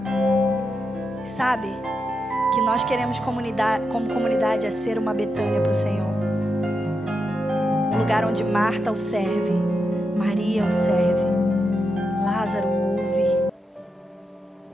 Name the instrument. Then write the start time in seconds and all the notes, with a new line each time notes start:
harp
Already playing: G3 G4
0.05 C2 C5 E5 G5
0.27 G2
0.50 A3
0.73 C4
0.94 E4
1.17 A4
1.38 E4 A5
1.62 C4
1.83 E4 G5 A5 C6
2.08 A4
2.30 C4 B5
2.53 A3
2.76 D2 D5 F5 A5
2.98 A2
3.21 A3
3.44 C4
3.64 F4
3.87 A4
4.09 F4 C5 D5 F5
4.29 C4
4.51 F4
4.74 A4
4.95 C4
5.14 A3
5.34 G#1 G#2 G#4 C5 D#5
5.57 D#3
5.79 G#3
6.00 C4
6.21 F4
6.41 C4
6.62 G#3 F5
6.85 D#3
7.06 G#3 D#5 F5 G#5
7.28 C4
7.49 G#3 G5
7.71 D#3
7.91 A#1 A#2 A#4 C#5 F5
8.16 F3
8.37 G#3
8.60 C#4
8.83 F4
9.05 C#4
9.25 G#3 G#4 A#4 C#5
9.48 F3
9.69 G#3
9.92 C#4
10.16 G#3
10.37 F3
10.57 F1 F2 A4 C5
10.63 F5
10.82 C3
11.05 G3
11.26 A3
11.50 F4
11.72 G4
11.96 F4 G5
12.20 A3
12.45 F4 C5 F5 A5
12.71 G4
12.97 A3 C5
13.25 G3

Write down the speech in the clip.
E sabe, o que nós queremos comunidade, como comunidade é ser uma Betânia para o Senhor. Um lugar onde Marta o serve, Maria o serve, Lázaro o ouve.